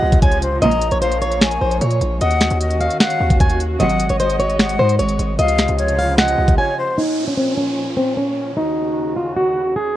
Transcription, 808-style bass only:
0.02 0.60 C#2 loud
0.62 0.91 A#1 loud
0.92 1.59 A#1 loud
1.61 1.81 A#1 loud
1.81 2.00 A#2 loud
2.01 2.20 A#1 loud
2.21 2.50 D#2 loud
2.51 2.89 D#2 loud
3.20 3.78 D#2 loud
3.80 4.09 G#1 loud
4.10 4.76 G#1 loud
4.79 4.98 G#2 loud
4.99 5.18 G#1 loud
5.19 5.38 G#1 loud
5.39 5.68 C#2 loud
5.69 6.35 C#2 loud
6.38 6.57 C#2 loud

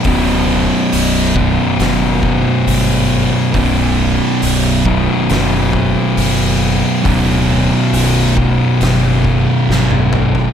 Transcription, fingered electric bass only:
0.05 0.69 D1 loud
0.92 1.56 B0 medium
1.79 2.43 F#1 medium
2.66 3.30 G1 loud
3.54 4.18 B0 medium
4.42 5.06 B0 medium
5.30 5.94 F#1 medium
6.17 6.81 F#1 medium
7.06 7.69 D1 loud
7.93 8.57 B0 medium
8.81 9.45 F#1 medium
9.69 10.33 G1 medium

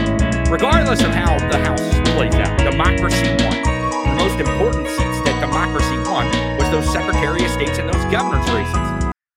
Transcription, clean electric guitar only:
0.00 0.18 A2 medium
0.00 0.19 G#3 loud
0.00 0.19 C#4 loud
0.00 0.20 E4 loud
0.19 0.32 A2 medium
0.19 0.33 G#3 medium
0.19 0.32 C#4 medium
0.19 0.30 E4 medium
0.32 0.60 G#3 medium
0.32 0.59 C#4 medium
0.32 0.58 E4 medium
0.59 0.72 G#3 medium
0.59 0.73 C#4 medium
0.59 0.72 E4 medium
0.72 0.98 A2 medium
0.72 0.98 G#3 medium
0.72 0.99 C#4 medium
0.72 1.00 E4 medium
0.99 1.25 A2 medium
0.99 1.24 G#3 medium
0.99 1.26 C#4 medium
0.99 1.27 E4 loud
1.25 1.38 E3 medium
1.25 1.39 G#3 medium
1.25 1.39 B3 medium
1.25 1.38 D#4 medium
1.39 1.51 G#3 medium
1.39 1.51 B3 medium
1.39 1.51 D#4 medium
1.51 1.92 E3 medium
1.51 1.92 G#3 medium
1.51 1.91 B3 medium
1.51 1.90 D#4 loud
1.91 2.04 G#3 medium
1.91 2.04 B3 medium
1.91 2.05 D#4 medium
2.04 2.29 E3 medium
2.04 2.31 G#3 medium
2.04 2.31 B3 loud
2.04 2.32 D#4 loud
2.31 2.45 E3 medium
2.31 2.46 G#3 medium
2.31 2.45 B3 medium
2.31 2.44 D#4 medium
2.45 2.57 G#3 soft
2.45 2.58 B3 medium
2.45 2.59 D#4 medium
2.57 2.71 F#3 medium
2.57 2.72 C#4 medium
2.57 2.70 E4 loud
2.57 2.70 A#4 loud
2.71 2.84 C#4 soft
2.71 2.85 E4 medium
2.71 2.85 A#4 medium
2.84 3.11 F#3 medium
2.84 3.11 C#4 medium
2.84 3.11 E4 medium
2.84 3.13 A#4 medium
3.12 3.37 F#3 medium
3.12 3.38 C#4 medium
3.12 3.39 E4 medium
3.12 3.39 A#4 medium
3.38 3.52 F#3 medium
3.38 3.53 C#4 medium
3.38 3.53 E4 medium
3.38 3.51 A#4 medium
3.53 3.66 C#4 soft
3.53 3.66 E4 medium
3.53 3.66 A#4 medium
3.66 4.06 B3 medium
3.66 4.06 D#4 medium
3.66 4.05 A#4 medium
3.66 4.04 C#5 medium
4.05 4.17 D#4 soft
4.05 4.17 A#4 soft
4.05 4.18 C#5 soft
4.17 4.31 B3 medium
4.17 4.32 D#4 medium
4.17 4.31 A#4 medium
4.17 4.30 C#5 medium
4.31 4.45 D#4 soft
4.31 4.46 A#4 soft
4.31 4.45 C#5 soft
4.45 4.86 B3 soft
4.45 4.86 D#4 medium
4.45 4.85 A#4 medium
4.45 4.84 C#5 medium
4.85 4.98 D#4 soft
4.85 4.99 A#4 soft
4.85 4.99 C#5 soft
4.98 5.24 B3 medium
4.98 5.24 D#4 medium
4.98 5.25 A#4 medium
4.98 5.25 C#5 medium
5.25 5.51 B3 medium
5.25 5.52 D#4 medium
5.25 5.52 A#4 medium
5.25 5.53 C#5 medium
5.52 5.78 B3 medium
5.52 5.78 D#4 medium
5.52 5.78 A#4 medium
5.52 5.79 C#5 medium
5.79 6.19 B3 medium
5.79 6.20 D#4 medium
5.79 6.19 A#4 medium
5.79 6.17 C#5 medium
6.18 6.31 D#4 soft
6.18 6.32 A#4 medium
6.18 6.32 C#5 soft
6.31 6.59 B3 medium
6.31 6.60 D#4 medium
6.31 6.60 A#4 medium
6.31 6.60 C#5 medium
6.60 7.00 B3 medium
6.60 7.01 D#4 medium
6.60 7.01 A#4 medium
6.60 6.99 C#5 medium
7.00 7.13 D#4 soft
7.00 7.14 A#4 soft
7.00 7.13 C#5 medium
7.14 7.39 B3 medium
7.14 7.39 D#4 medium
7.14 7.40 A#4 medium
7.14 7.41 C#5 medium
7.40 7.64 B3 medium
7.40 7.65 D#4 medium
7.40 7.66 A#4 medium
7.40 7.67 C#5 medium
7.65 7.92 B3 soft
7.65 7.93 D#4 soft
7.65 7.94 A#4 medium
7.65 7.94 C#5 medium
7.92 8.33 F#3 medium
7.92 8.34 B3 medium
7.92 8.33 E4 medium
7.92 8.31 G#4 medium
8.32 8.45 B3 soft
8.32 8.46 E4 medium
8.32 8.47 G#4 medium
8.46 8.60 F#3 medium
8.46 8.60 B3 medium
8.46 8.61 E4 medium
8.46 8.59 G#4 medium
8.60 8.73 B3 soft
8.60 8.74 E4 soft
8.60 8.74 G#4 medium
8.73 9.12 F#3 medium
8.73 9.12 B3 medium
8.73 9.12 E4 medium
8.73 9.12 G#4 medium

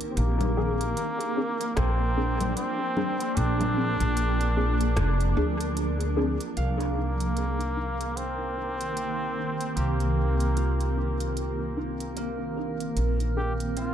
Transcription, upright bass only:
0.17 0.94 A#1 loud
1.77 2.54 A#1 medium
3.37 3.96 A#1 medium
4.01 4.96 A#1 medium
4.97 5.33 F1 loud
5.37 6.36 D2 medium
6.57 9.74 C2 medium
9.77 12.94 C2 medium
12.97 13.93 A#1 medium

